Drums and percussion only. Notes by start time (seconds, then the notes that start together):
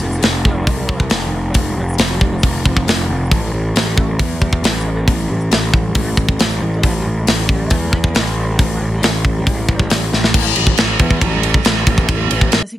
0.23 snare, open hi-hat
0.45 kick
0.67 kick, open hi-hat
0.89 kick
1.00 kick
1.10 snare, open hi-hat
1.54 kick, open hi-hat
1.98 snare, open hi-hat
2.21 kick
2.43 kick, open hi-hat
2.65 kick
2.77 kick
2.88 snare, open hi-hat
3.31 kick, open hi-hat
3.76 snare, open hi-hat
3.98 kick
4.19 kick, open hi-hat
4.42 kick
4.53 kick
4.64 snare, open hi-hat
5.08 kick, open hi-hat
5.51 snare, open hi-hat
5.74 kick
5.95 kick, open hi-hat
6.17 kick
6.29 kick
6.39 snare, open hi-hat
6.83 kick, open hi-hat
7.27 snare, open hi-hat
7.49 kick
7.70 kick, open hi-hat
7.93 kick
8.04 kick
8.15 snare, open hi-hat
8.59 kick, open hi-hat
9.03 snare, open hi-hat
9.25 kick
9.47 kick, open hi-hat
9.69 kick
9.79 kick
9.90 snare, open hi-hat
10.13 snare
10.24 snare
10.34 kick, crash
10.56 ride
10.67 kick
10.77 snare, ride
10.99 kick, ride
11.11 kick
11.21 kick, ride
11.43 ride
11.54 kick
11.65 snare, ride
11.87 kick, ride
11.98 kick
12.09 kick, ride
12.31 ride
12.41 kick
12.52 snare, ride